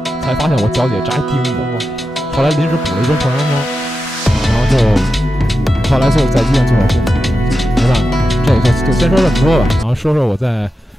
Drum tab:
CC |--------------------------------|--------------------------------|--------------------------------|x-------------------------------|
HH |x-------x---x---x-------x-------|x-------x---x---x-------x-------|x---x---x---x-------------------|----x-------x---x---x-------x---|
SH |--------------------------------|--------------------------------|--------------------------------|----------x-------x---------x---|
SD |--------------------------------|--------------------------------|--------------------------------|----------o-----o---------------|
T2 |--------------------------------|--------------------------------|--------------------------------|--o-----------------------o-----|
BD |--------------------------------|--------------------------------|--------------------------------|o---o---------------------------|

CC |--------------------------------|--------------------------------|--------------------------------|
HH |----x-------x---x---x-------x---|----x-------x---x---x-------x---|----x-------x---x---x-------x---|
SH |----------x-------x-------------|x---------x-------x---------x---|----------x-------x-----------x-|
SD |----------------o-o-------------|----------o-----o---------------|----------------o-o-------------|
T2 |--o-----------------------o-----|--o-----------------------o-----|--o------------------------o----|
BD |o---o-----------------------o---|o---o---------------------------|o---o-----------------------o---|